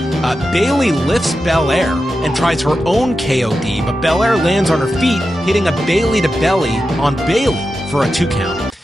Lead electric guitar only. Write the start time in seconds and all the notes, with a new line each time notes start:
Already playing: G5
0.41 F5
0.70 E5
0.84 D5
1.25 C5
4.11 B5
4.25 A5
4.38 G5
4.95 F5
5.22 E5
5.35 D5
5.77 C5
7.18 F5
7.32 G5
8.44 F5
8.58 D5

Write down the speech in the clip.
Uh, Bayley lifts Belair and tries her own KOD, but Belair lands on her feet, hitting a Bayley to belly on Bayley for a two count.